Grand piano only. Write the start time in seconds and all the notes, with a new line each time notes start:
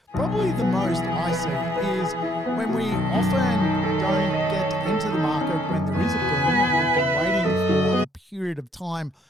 0.14 B1
0.38 B2
0.61 B3
0.84 E4
1.07 G#4
1.30 B4
1.52 E5
1.76 B4
1.98 G#4
2.22 E4
2.46 B3
2.69 B2
2.92 B1
3.15 F#2
3.37 C#4
3.60 D#4
3.84 A4
4.08 C#5
4.33 D#5
4.59 C#5
4.85 A4
5.12 D#4
5.41 C#4
5.69 F#2
5.95 E2
6.21 B2
6.46 B3
6.72 E4
6.96 B4
7.20 E4
7.45 F#2
7.69 F#3
7.92 B3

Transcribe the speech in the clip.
Probably the most I see is when we often don't get to enter the market when there is a boom and we've been waiting for a period of time